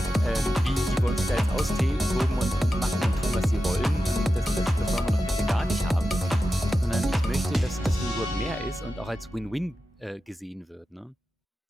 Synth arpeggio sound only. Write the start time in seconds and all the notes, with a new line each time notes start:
0.15 G#3
0.25 F#3
0.46 F#4
0.56 F#3
0.77 F#4
0.87 G#3
1.07 G#3
1.18 F#3
1.38 G#3
1.49 F#3
1.69 G#3
1.79 F#3
2.00 G#3
2.10 F#3
2.31 G#3
2.41 F#3
2.62 G#3
2.72 F#3
2.92 G#3
3.03 F#3
3.23 G#3
3.33 F#3
3.54 G#3
3.64 F#3
3.85 G#3
3.95 F#3
4.16 G#3
4.26 F#3
4.46 G#3
4.57 F#3
4.77 G#3
4.88 F#3
5.08 G#3
5.18 F#3
5.39 G#3
5.49 F#3
5.70 G#3
5.80 F#3
6.01 G#3
6.11 F#3
6.31 G#3
6.42 F#3
6.62 G#3
6.73 F#3
6.93 F#3
7.03 C#4
7.24 F#3
7.34 F#3
7.55 F#3
7.86 F#3